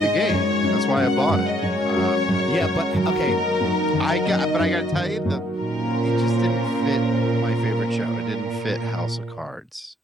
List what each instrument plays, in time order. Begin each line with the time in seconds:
Already playing: analog synth pad G#3 D#4 G#4 C5, violin section D#5
0.00 synth arpeggio sound D#4
0.30 cello section F#2, synth arpeggio sound F#3, analog synth pad C#4 F#4 A#4, violin section C#5
0.64 cello section F#2, synth arpeggio sound C#4
0.97 cello section F#2, synth arpeggio sound C#4, violin section F#5
1.30 cello section F#2, synth arpeggio sound F#3
1.47 violin section D#5
1.62 cello section F#2, synth arpeggio sound C#4, violin section C#5
1.96 cello section F#2, synth arpeggio sound F#4
2.29 cello section F#2, synth arpeggio sound F#3
2.61 cello section F#2, synth arpeggio sound C#4
2.95 cello section F#2, synth arpeggio sound D#3, analog synth pad F#3 D#4, violin section A#4
3.27 cello section F#2, synth arpeggio sound A#3
3.61 cello section F#2, synth arpeggio sound A#3
3.94 cello section F#2, synth arpeggio sound D#3
4.26 cello section F#2, synth arpeggio sound A#3, violin section D#5
4.59 cello section F#2, synth arpeggio sound D#4
4.92 cello section F#2, synth arpeggio sound D#3
5.25 cello section F#2, synth arpeggio sound A#3
5.58 cello section A#2, analog synth pad A#3 C#4 F4 C5, violin section A#4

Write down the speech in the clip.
the game. That's why I bought it. Um, Yeah, but okay, I got, but I got to tell you, the, the it just didn't fit my favorite show. It didn't fit House of Cards.